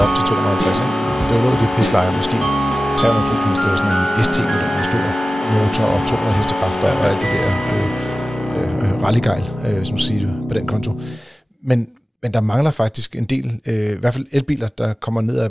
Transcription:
0.00 0.27 F#2 medium
0.00 0.29 F#3 medium
0.00 0.30 C#4 medium
0.00 0.30 F#4 medium
0.00 0.30 A4 medium
0.00 1.78 C#6 medium
0.00 kick loud
0.00 open hi-hat medium
0.29 0.58 F#3 medium
0.29 0.59 C#4 medium
0.29 0.60 F#4 medium
0.29 0.60 A4 medium
0.29 open hi-hat soft
0.59 0.89 F#3 medium
0.59 0.90 C#4 medium
0.59 0.91 F#4 medium
0.59 0.90 A4 medium
0.59 snare loud
0.59 open hi-hat medium
0.76 1.02 A2 medium
0.90 1.20 F#3 medium
0.90 1.22 C#4 medium
0.90 1.22 F#4 medium
0.90 1.21 A4 medium
0.90 open hi-hat soft
1.06 1.33 C#2 medium
1.20 1.50 F#3 medium
1.20 1.51 C#4 medium
1.20 1.51 F#4 medium
1.20 1.51 A4 medium
1.20 kick loud
1.20 open hi-hat medium
1.50 1.64 C#2 medium
1.50 1.81 F#3 medium
1.50 1.82 C#4 medium
1.50 1.83 F#4 medium
1.50 1.82 A4 medium
1.50 open hi-hat soft
1.81 2.08 F#2 medium
1.81 2.10 F#3 medium
1.81 2.11 C#4 medium
1.81 2.12 F#4 medium
1.81 2.12 A4 medium
1.81 snare loud
1.81 open hi-hat medium
2.11 2.25 D#2 medium
2.11 2.41 F#3 medium
2.11 2.42 C#4 medium
2.11 2.42 F#4 medium
2.11 2.40 A4 medium
2.11 open hi-hat soft
2.40 3.08 C#2 medium
2.40 2.70 C#3 medium
2.40 2.71 G#3 medium
2.40 2.72 C#4 medium
2.40 2.72 F#4 medium
2.40 2.73 G#4 medium
2.40 2.97 C#6 medium
2.71 2.99 C#3 medium
2.71 3.01 G#3 medium
2.71 3.02 C#4 medium
2.71 3.02 F#4 medium
2.71 3.03 G#4 medium
2.98 3.29 C#3 medium
2.98 3.30 G#3 medium
2.98 3.61 D#6 medium
3.02 3.31 C#4 medium
3.02 3.32 F#4 medium
3.02 3.32 G#4 medium
3.17 3.30 C#2 medium
3.30 3.60 C#3 medium
3.30 3.61 G#3 medium
3.30 3.62 C#4 medium
3.30 3.62 F#4 medium
3.30 3.62 G#4 medium
3.46 4.13 F#2 medium
3.57 3.90 C#3 medium
3.57 3.87 F6 medium
3.62 3.91 G#3 medium
3.62 3.92 C#4 medium
3.62 3.93 F#4 medium
3.62 3.92 G#4 medium
3.89 4.19 C#3 medium
3.89 4.21 G#3 medium
3.89 4.22 C#4 medium
3.89 4.22 F#4 medium
3.89 4.52 F#6 medium
3.94 4.22 G#4 medium
4.21 4.48 F2 medium
4.21 4.50 C#3 medium
4.21 4.51 G#3 medium
4.21 4.52 C#4 medium
4.21 4.53 F#4 medium
4.21 4.53 G#4 medium
4.49 4.65 F2 medium
4.49 4.79 C#3 medium
4.49 4.80 G#3 medium
4.49 4.81 G#6 medium
4.53 4.80 C#4 medium
4.53 4.81 F#4 medium
4.53 4.81 G#4 medium
4.79 5.09 F#2 medium
4.79 5.10 F#3 medium
4.79 5.10 C#4 medium
4.79 5.11 F#4 medium
4.79 5.12 A4 medium
4.79 6.56 A6 medium
5.11 5.40 F#3 medium
5.11 5.41 C#4 medium
5.11 5.42 F#4 medium
5.11 5.42 A4 medium
5.41 5.70 F#3 medium
5.41 5.70 C#4 medium
5.41 5.71 F#4 medium
5.41 5.72 A4 medium
5.57 5.84 A2 medium
5.71 6.01 F#3 medium
5.71 6.02 C#4 medium
5.71 6.02 F#4 medium
5.71 6.03 A4 medium
5.87 6.14 C#2 medium
6.02 6.30 F#3 medium
6.02 6.31 C#4 medium
6.02 6.32 F#4 medium
6.02 6.32 A4 medium
6.32 6.45 C#2 medium
6.32 6.61 F#3 medium
6.32 6.61 C#4 medium
6.32 6.62 F#4 medium
6.32 6.63 A4 medium
6.61 6.88 F#2 medium
6.61 6.89 F#3 medium
6.61 6.90 C#4 medium
6.61 6.91 F#4 medium
6.61 6.92 A4 medium
6.91 7.05 C2 medium
6.91 7.19 F#3 medium
6.91 7.20 C#4 medium
6.91 7.20 F#4 medium
6.91 7.20 A4 medium
7.20 11.08 B1 medium
7.20 11.12 B2 medium
7.20 11.12 D#3 medium
7.20 11.12 F#3 medium
7.20 11.13 B3 medium
7.20 11.13 D#4 medium
7.20 11.08 B6 medium
7.24 11.14 B4 medium

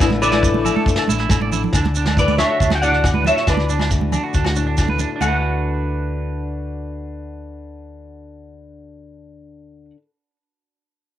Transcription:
0.00 0.68 A1 loud
0.00 0.65 A2 medium
0.00 0.65 D3 medium
0.00 0.19 B3 medium
0.00 0.21 D4 medium
0.00 0.09 E4 medium
0.00 1.74 E4 medium
0.00 muted nylon-string guitar stroke medium
0.00 kick medium
0.00 snare medium
0.00 low agogo medium
0.00 shekere medium
0.10 snare soft
0.10 high conga medium
0.21 1.47 A3 medium
0.21 0.87 D4 medium
0.21 0.31 E4 medium
0.21 1.48 B4 medium
0.21 1.48 D5 medium
0.21 shekere medium
0.32 0.41 E4 medium
0.32 snare medium
0.32 high conga medium
0.32 low agogo medium
0.43 1.08 A3 medium
0.43 kick medium
0.43 shekere medium
0.54 high conga medium
0.65 1.74 D3 medium
0.65 0.74 E4 medium
0.65 low conga medium
0.65 low agogo medium
0.65 shekere medium
0.76 0.85 A4 medium
0.76 high conga medium
0.86 1.52 D4 medium
0.86 muted clean electric guitar stroke medium
0.86 kick medium
0.86 shekere medium
0.96 1.07 A4 medium
0.96 snare medium
0.96 low agogo medium
1.08 1.26 A1 medium
1.08 1.71 A3 medium
1.08 1.18 E4 medium
1.08 high conga medium
1.08 shekere medium
1.19 1.29 E4 medium
1.19 snare soft
1.19 high conga medium
1.29 1.64 A1 medium
1.29 1.74 E2 medium
1.29 1.40 E4 medium
1.29 kick medium
1.29 snare medium
1.29 high conga medium
1.29 low agogo medium
1.29 shekere medium
1.42 1.51 D5 medium
1.42 high conga medium
1.52 1.71 D4 medium
1.52 1.61 E4 medium
1.52 low conga medium
1.52 shekere medium
1.64 low conga medium
1.73 2.42 D2 medium
1.73 3.47 D3 medium
1.73 1.84 D4 medium
1.73 kick medium
1.73 snare medium
1.73 low agogo medium
1.73 shekere medium
1.84 snare soft
1.84 high conga medium
1.95 2.85 B3 medium
1.95 2.05 D4 medium
1.95 shekere medium
2.06 2.15 D4 medium
2.06 snare medium
2.06 high conga medium
2.06 low agogo medium
2.17 3.72 A3 medium
2.17 2.28 E4 medium
2.17 2.38 B4 medium
2.17 2.38 D5 medium
2.17 kick medium
2.17 shekere medium
2.28 2.60 F#4 medium
2.28 high conga medium
2.38 2.48 D4 medium
2.38 2.72 C#5 medium
2.38 2.75 E5 medium
2.38 snare medium
2.38 low conga medium
2.38 low agogo medium
2.38 shekere medium
2.50 2.59 F#4 medium
2.60 3.29 D2 medium
2.60 2.70 D4 medium
2.60 2.82 F#4 medium
2.60 kick medium
2.60 shekere medium
2.70 2.81 F#4 medium
2.70 snare medium
2.70 high conga medium
2.70 low agogo medium
2.75 2.81 G5 medium
2.82 3.47 A2 medium
2.82 2.92 D4 medium
2.82 3.25 F#4 medium
2.82 3.23 D5 medium
2.82 3.22 F#5 loud
2.82 shekere medium
2.93 3.02 D4 medium
2.93 snare soft
3.04 3.68 B3 medium
3.04 muted clean electric guitar stroke medium
3.04 kick medium
3.04 snare medium
3.04 low agogo medium
3.04 shekere medium
3.14 3.24 B4 medium
3.14 high conga medium
3.25 3.35 D4 medium
3.25 3.91 F#4 medium
3.25 3.47 C#5 medium
3.25 3.49 E5 medium
3.25 low conga medium
3.25 shekere medium
3.37 snare soft
3.47 4.16 D2 medium
3.47 5.21 D3 medium
3.47 3.56 D4 medium
3.47 4.97 B4 medium
3.47 4.96 D5 medium
3.47 kick medium
3.47 snare medium
3.47 low agogo medium
3.47 shekere medium
3.57 snare soft
3.57 high conga medium
3.69 4.12 B3 medium
3.69 3.78 D4 medium
3.69 shekere medium
3.79 3.89 D4 medium
3.79 snare medium
3.79 high conga medium
3.79 low agogo medium
3.91 5.19 A3 medium
3.91 4.34 F#4 medium
3.91 kick medium
3.91 snare soft
3.91 shekere medium
4.01 high conga medium
4.12 4.78 B3 medium
4.12 4.22 D4 medium
4.12 low conga medium
4.12 low agogo medium
4.12 shekere medium
4.23 4.33 F#4 medium
4.34 5.03 D2 medium
4.34 4.43 D4 medium
4.34 4.56 F#4 medium
4.34 kick medium
4.34 shekere medium
4.44 4.54 F#4 medium
4.44 snare medium
4.44 high conga medium
4.44 low agogo medium
4.56 5.21 A2 medium
4.56 4.65 D4 medium
4.56 4.99 F#4 medium
4.56 shekere medium
4.67 4.76 D4 medium
4.78 5.25 B3 soft
4.78 4.87 D4 medium
4.78 kick medium
4.78 snare medium
4.78 low agogo medium
4.78 shekere medium
4.88 4.98 B4 medium
4.88 high conga medium
4.99 5.09 D4 medium
4.99 5.19 F#4 medium
4.99 low conga medium
4.99 shekere medium
5.16 9.85 D4 medium
5.21 9.90 D2 medium
5.21 9.95 D3 medium
5.21 9.97 A3 medium
5.21 9.91 F#4 medium
5.21 9.90 F#5 medium
5.21 high conga medium
5.21 low agogo medium
5.21 shekere medium
5.26 10.02 F#4 medium
5.26 9.97 B4 medium
5.26 muted nylon-string guitar stroke medium

